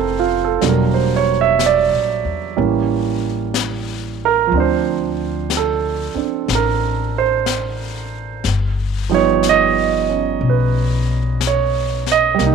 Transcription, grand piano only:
0.00 0.63 D3 soft
0.00 0.63 F3 soft
0.00 0.63 A3 soft
0.00 0.28 C4 soft
0.00 0.64 E4 medium
0.00 0.19 F4 medium
0.00 0.64 G4 medium
0.00 0.45 A4 medium
0.00 0.65 A#4 medium
0.00 0.65 C5 medium
0.19 0.40 F4 medium
0.45 0.61 A4 medium
0.61 2.57 F#3 soft
0.61 2.55 G3 soft
0.61 2.55 A#3 soft
0.61 2.58 D4 medium
0.68 0.97 A#4 medium
0.94 1.25 C5 medium
1.16 1.37 C#5 medium
1.41 1.58 E5 medium
1.66 2.03 D5 medium
2.56 4.52 E3 medium
2.56 4.52 G3 soft
2.56 4.52 A#3 medium
2.56 4.52 C#4 medium
4.25 4.55 A#4 medium
4.47 8.42 F3 medium
4.54 6.13 C4 medium
4.54 6.16 D4 medium
4.60 5.50 C5 medium
5.57 6.48 A4 medium
6.15 8.44 C4 soft
6.15 8.46 D4 soft
6.55 7.14 A#4 medium
7.18 7.48 C5 medium
9.09 12.39 F3 medium
9.09 12.33 G3 medium
9.09 12.40 B3 medium
9.09 12.40 D#4 medium
9.14 9.45 C#5 medium
9.49 10.41 D#5 medium
10.09 12.40 C#4 soft
10.49 11.41 B4 medium
11.47 12.07 C#5 medium
12.12 12.41 D#5 medium
12.34 12.55 G3 medium
12.34 12.55 A#3 medium
12.46 12.55 D#4 medium

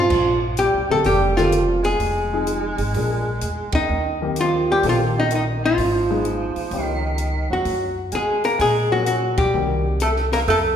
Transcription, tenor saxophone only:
0.00 0.39 F3 medium
0.58 0.88 G3 medium
0.89 1.04 A3 medium
1.06 1.35 G3 medium
1.36 1.80 F3 medium
1.83 3.69 G#3 medium
3.72 4.17 D#3 medium
4.38 4.66 F3 medium
4.70 4.84 G3 medium
4.86 5.00 F3 medium
5.17 5.31 D#3 medium
5.31 5.45 D#3 medium
5.64 6.84 F3 medium
6.84 7.48 D#3 medium
7.50 7.94 F#3 medium
8.12 8.42 G#3 medium
8.44 8.58 A#3 medium
8.58 8.88 G#3 medium
8.91 9.04 F#3 medium
9.05 9.35 F#3 medium
9.37 9.82 G3 medium
10.02 10.16 A3 medium
10.33 10.40 A#3 medium
10.48 10.62 A3 medium

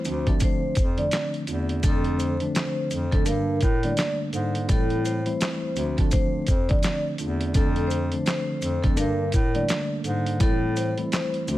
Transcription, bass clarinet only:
0.05 0.37 D2 loud
0.77 1.08 F2 loud
1.48 1.80 E2 loud
1.84 2.47 F2 loud
2.91 3.22 F2 medium
3.27 3.58 G2 loud
3.63 3.94 A2 loud
4.34 4.65 G#2 loud
4.69 5.33 A2 loud
5.76 6.08 D2 loud
6.48 6.80 F2 medium
7.19 7.51 E2 loud
7.55 8.18 F2 loud
8.62 8.94 F2 loud
8.98 9.30 G2 loud
9.34 9.65 A2 loud
10.05 10.37 G#2 loud
10.41 11.04 A2 loud
11.48 11.58 D2 loud

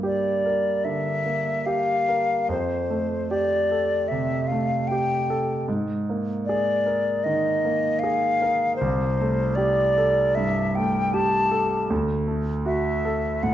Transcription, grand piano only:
0.00 0.82 G2 soft
0.00 0.29 A#3 soft
0.00 0.69 G4 soft
0.46 1.09 A#4 soft
0.85 1.50 D3 soft
1.26 1.93 A#3 soft
1.66 2.34 G4 soft
2.09 2.50 A#4 soft
2.49 4.05 F2 soft
2.90 3.54 A3 soft
3.31 3.95 G4 soft
3.71 4.35 A4 soft
4.12 4.75 C3 soft
4.51 5.14 A3 soft
4.91 5.53 G4 soft
5.30 5.68 A4 soft
5.68 7.21 G#2 medium
6.09 6.71 A#3 soft
6.49 7.10 G#4 soft
6.86 7.47 A#4 soft
7.26 7.86 D#3 soft
7.65 8.25 A#3 soft
8.03 8.64 G#4 soft
8.42 8.80 A#4 soft
8.81 10.34 C2 medium
9.21 9.82 A3 soft
9.57 10.21 G4 soft
9.98 10.61 A4 soft
10.37 10.99 G2 soft
10.78 11.38 A3 soft
11.14 11.75 G4 soft
11.51 11.90 A4 medium
11.90 13.40 D2 medium
12.27 12.89 A3 soft
12.66 13.28 F#4 soft
13.05 13.54 A4 medium
13.43 13.54 A2 soft

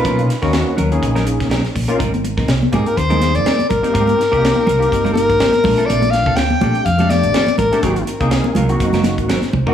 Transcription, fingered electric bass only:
0.05 0.24 B2 medium
0.43 0.61 D#2 medium
0.79 0.97 D#2 medium
1.02 1.41 A#1 medium
1.41 1.59 B1 medium
1.75 1.85 A#1 medium
2.00 2.40 G#1 medium
2.38 2.65 C2 medium
2.73 2.83 G#2 medium
2.97 3.37 D#2 medium
3.36 3.44 G1 medium
3.60 muted fingered electric bass stroke soft
3.71 3.80 G#1 medium
3.95 4.13 G#2 medium
4.33 4.51 C2 medium
4.68 4.86 C2 medium
4.92 5.30 G1 medium
5.30 5.48 G#1 medium
5.65 5.75 A#1 medium
5.90 6.26 A#1 medium
6.26 6.53 D2 medium
6.62 6.72 A#2 medium
6.86 7.25 F2 medium
7.23 7.32 A1 medium
7.48 muted fingered electric bass stroke soft
7.59 7.69 A1 medium
7.83 8.02 G#1 medium
8.21 8.39 C2 medium
8.56 8.75 C2 medium
8.80 9.18 F#1 medium
9.18 9.37 G#1 medium
9.54 9.64 C2 medium

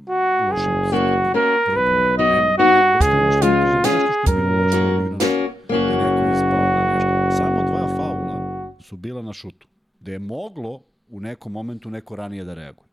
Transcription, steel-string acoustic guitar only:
0.92 1.13 A#3 medium
0.92 1.13 C#4 medium
0.92 1.13 F#4 medium
1.34 1.55 A#3 medium
1.34 1.54 C#4 medium
1.34 1.55 F#4 medium
2.19 2.38 B3 soft
2.19 2.38 D#4 medium
2.19 2.38 F#4 medium
2.59 2.79 B3 medium
2.59 2.79 D#4 soft
2.59 2.79 F#4 medium
3.42 3.62 G#3 medium
3.42 3.62 C#4 medium
3.42 3.62 F4 medium
3.84 4.04 G#3 medium
3.84 4.04 C#4 medium
3.84 4.04 F4 medium
4.72 4.95 A#3 medium
4.72 4.95 C#4 medium
4.72 4.96 F#4 medium
5.21 5.44 A#3 medium
5.21 5.45 C#4 medium
5.21 5.45 F#4 medium
5.69 8.66 A#3 medium
5.69 8.69 C#4 medium
5.74 8.70 F#4 medium

